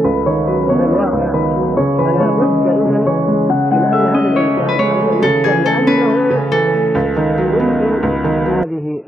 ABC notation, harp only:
X:1
M:4/4
L:1/16
Q:1/4=139
K:Alyd
V:1 name="Harp"
B2 c2 B2 c6 B4 | c2 B2 c2 d6 c4 | f2 f2 e2 d2 c3 B c2 z2 | A2 G2 A2 B6 A4 |
z16 |]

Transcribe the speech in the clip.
وهو الواقع فلا بد اذا من أن هذا الإنسان لابد أن يفجر لأنه يدخل هذه